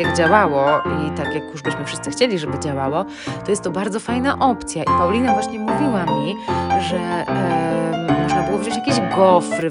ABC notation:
X:1
M:2/4
L:1/16
Q:"Swing 16ths" 1/4=75
K:Bb
V:1 name="Upright piano"
[aa'] [gg']2 [fc'f']3 [aa']2 | [bf'b']8- | [bf'b']6 z2 | [K:F] c'2 g2 a2 b2 |
a g2 a2 g2 f | _g =g2 _g2 g2 e |]
V:2 name="Upright piano"
[F,,F,]2 [B,DB]2 [F,,F,]2 [CEA]2 | [B,,,B,,]2 [B,DB]2 [F,,F,]2 [B,DB]2 | [B,,,B,,]2 [B,DB]2 [F,,F,]2 [B,DB]2 | [K:F] [F,,F,]2 [A,Cc]2 [C,,C,]2 [A,Cc]2 |
[F,,F,]2 [A,Cc]2 [C,,C,]2 [A,Cc]2 | [D,,D,]2 [A,Dc]2 [A,,,A,,]2 [A,Dc]2 |]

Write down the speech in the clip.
jak działało i tak, jak już byśmy wszyscy chcieli, żeby działało, to jest to bardzo fajna opcja. I Paulina właśnie mówiła mi, że e, można było wziąć jakieś gofry,